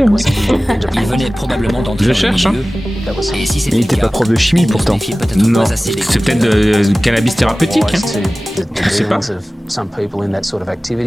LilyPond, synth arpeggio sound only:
\new Staff \with { instrumentName = "Synth arpeggio sound" } { \clef bass \time 4/4 \key g \phrygian \tempo 4 = 139 g16 g16 d'16 g16 g16 r16 g'16 g16 g16 g16 bes16 aes16 g'16 r16 g'16 g16 | g16 g16 d'16 g16 g16 r16 g'16 g16 g16 g16 g16 g16 aes16 r16 ees'16 bes16 | g16 g16 d'16 g16 g16 r16 g'16 g16 g16 g16 bes16 aes16 g'16 r16 g'16 g16 | g16 g16 d'16 g16 g16 r16 g'16 g16 g16 g16 bes16 aes16 g'16 r16 g'16 g16 |
g16 g16 d'16 g16 g16 r16 g'16 g16 g16 g16 bes16 aes16 g'16 r16 g'16 g16 | }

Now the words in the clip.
hein. Il venait probablement d'entrer Je dans cherche, le milieu. Et si c'était il le était cas, pas prof de chimie, ne pourtant. Non, des c'est peut-être dealers. de cannabis thérapeutique. hein. Je sais pas.